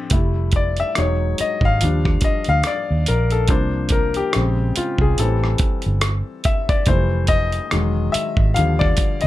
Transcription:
Already playing: grand piano F3 C4 D4 G4 A4 F5
0.10 fingered electric bass F1, grand piano G3 A3 E4, kick, closed hi-hat
0.52 kick, closed hi-hat
0.56 grand piano D5
0.77 grand piano E5, closed hi-hat
0.95 fingered electric bass E1, grand piano F#3 G#3 D#4 C#5, cross-stick, closed hi-hat
1.38 grand piano D#5, muted fingered electric bass stroke, closed hi-hat
1.61 fingered electric bass G#1, kick
1.65 grand piano F5
1.81 fingered electric bass D#2, grand piano F3 G3 D4, closed hi-hat
2.05 kick, cross-stick
2.21 grand piano D#5, muted fingered electric bass stroke, kick, closed hi-hat
2.44 fingered electric bass D2, closed hi-hat
2.49 grand piano F5
2.64 grand piano D5, cross-stick, closed hi-hat
2.91 fingered electric bass D#2
3.06 fingered electric bass A#1, grand piano A#4, closed hi-hat
3.31 grand piano A4, closed hi-hat
3.48 fingered electric bass C2, grand piano F3 A#3 D4 C5, kick, closed hi-hat
3.89 grand piano A#4, kick, closed hi-hat
4.14 grand piano G4, closed hi-hat
4.33 fingered electric bass A#1, grand piano C#3 G#3 C4, cross-stick, closed hi-hat
4.76 grand piano F4, muted fingered electric bass stroke, closed hi-hat
4.98 fingered electric bass C2, grand piano G#4, kick
5.18 fingered electric bass A1, grand piano E3 G3 C4 A4, closed hi-hat
5.44 cross-stick
5.58 muted fingered electric bass stroke, kick, closed hi-hat
5.82 closed hi-hat
5.86 fingered electric bass G1
6.01 cross-stick, closed hi-hat
6.44 grand piano E5, kick, closed hi-hat
6.69 grand piano D5, kick, closed hi-hat
6.86 fingered electric bass F1, grand piano E3 G3 A3 C5, kick, closed hi-hat
7.27 grand piano D#5, kick, closed hi-hat
7.52 closed hi-hat
7.71 fingered electric bass E1, grand piano D#3 F#3 G#3, cross-stick, closed hi-hat
8.12 grand piano E5, muted fingered electric bass stroke, closed hi-hat
8.37 fingered electric bass G#1, kick
8.54 fingered electric bass D#2, grand piano D3 F3 G3 F5, closed hi-hat
8.79 grand piano D5, kick, cross-stick
8.97 muted fingered electric bass stroke, kick, closed hi-hat
9.21 grand piano D#5, closed hi-hat

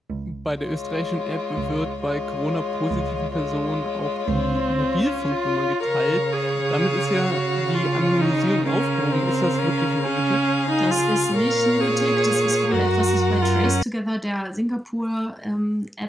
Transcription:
0.10 cello C#2
0.59 viola G#3, violin F4 C#5
1.58 cello C#2
2.04 viola G#3, violin F4 C#5
2.91 cello C#2
3.35 viola G#3, violin F4 C#5
4.28 cello C#2, viola C4
4.79 violin F4 C#5
5.06 viola C#4
5.32 viola F4
5.83 cello C#3, viola A#4, violin C#5 F5
6.33 viola G#4
7.29 viola F#4
7.75 viola F4
8.21 viola D#4
8.67 viola C#4, violin A#4 F5
9.12 viola C4
9.59 viola C#4
10.03 viola C#4, violin G#4
10.70 viola D#4
10.91 viola F4
11.36 cello A#2, viola A#4, violin C#5
11.81 viola G#4
12.71 cello F#2, viola F#4, violin A#4 F#5
13.41 viola F4
13.64 viola C#4

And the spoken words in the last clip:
bei der österreichischen App wird bei Corona-positiven Personen auch die Mobilfunknummer geteilt. Damit ist ja die Anonymisierung aufgehoben. Ist das wirklich nötig? Das ist nicht nötig. Das ist wohl etwas, das bei Trace Together, der Singapur-App, ähm,